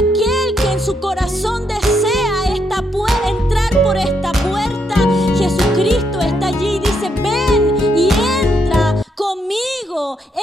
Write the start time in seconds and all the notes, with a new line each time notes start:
Already playing: D#2 G#4
0.26 D#2
0.58 C2 C5, kick, clap
0.90 D#2
1.20 F#1 F#4, kick
1.83 G#1 G#4, kick, clap
2.14 F#1
2.46 F#4, kick
2.77 F#1
3.09 A#4, kick, clap
3.24 G#1
3.39 F1
3.71 F#1 F#3 C#5, kick
4.02 C#4 C#5
4.34 C#2 C#4, kick, clap
4.65 A#1 A#4
4.95 C#2 F#3 A#4, kick
5.27 C#2 C#4
5.58 A#1 C#4, kick, clap
5.63 G#4
5.90 C#2 C#3, kick
6.21 C#2 C#3 F4
6.53 D#4
6.85 D#2 G#3, kick, clap
7.16 C#2 G#4
7.48 C#3 G#4, kick
7.78 C#2 D#4 G#4
8.10 D#2 G#3, kick, clap
8.42 F#1 F4
8.73 G#1 G#2 D#4, kick